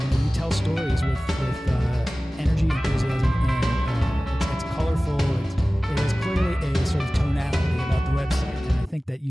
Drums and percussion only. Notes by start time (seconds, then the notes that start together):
0.12 kick, snare, crash
0.37 snare
0.51 snare, hi-hat pedal
0.76 snare
0.90 kick, snare
1.15 snare
1.29 snare, hi-hat pedal
1.54 snare
1.67 kick, snare
1.80 snare
1.93 snare
2.07 snare, hi-hat pedal
2.32 snare
2.39 snare
2.45 kick, snare
2.71 snare
2.84 snare, hi-hat pedal
3.09 snare
3.23 kick, snare
3.49 snare
3.62 snare, hi-hat pedal
3.87 snare
3.95 snare
4.01 kick, snare
4.27 snare
4.41 snare, hi-hat pedal
4.66 snare
4.73 snare
4.80 kick, snare
5.05 snare
5.19 snare, hi-hat pedal
5.44 snare
5.58 kick, snare
5.83 snare
5.97 snare, hi-hat pedal
6.22 snare
6.36 kick, snare
6.61 snare
6.75 snare, hi-hat pedal
7.00 snare
7.14 kick, snare
7.39 snare
7.53 snare, hi-hat pedal
7.78 snare
7.92 kick, snare
8.17 snare
8.31 snare, hi-hat pedal
8.56 snare
8.63 snare
8.70 kick, snare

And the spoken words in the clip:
I mean, you tell stories with, with, uh, energy, enthusiasm, and uh, it's it's colorful. It's it, there's clearly a sort of tonality about the website, and I think that you